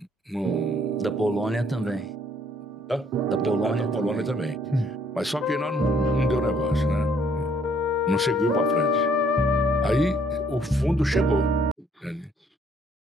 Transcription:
0.45 grand piano C3 A#3 D4
0.51 grand piano D#4 G4
3.12 grand piano C3 A#3
3.16 grand piano D4 D#4
3.20 grand piano F#4
3.27 grand piano G4
5.41 flugelhorn C5
5.79 fingered electric bass C2, grand piano A#3 D4
5.84 grand piano D#4 G4
6.71 fingered electric bass D2
7.18 flugelhorn A#4
7.64 flugelhorn A#4
8.46 fingered electric bass C2, grand piano A#3 D4
8.51 grand piano D#4 G4, flugelhorn D5
9.38 fingered electric bass C2
10.71 fingered electric bass C#2
11.12 fingered electric bass C2, grand piano A#3 D4
11.18 grand piano D#4 A#4

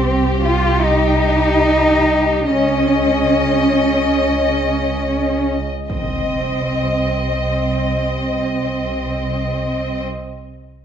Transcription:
Already playing: double bass section C2, cello section C4, violin section G4, impact
0.41 cello section F4
0.82 cello section D#4
2.51 double bass section C#2, cello section C#4, violin section D#5
5.90 double bass section C2, cello section C4, violin section D#5, impact

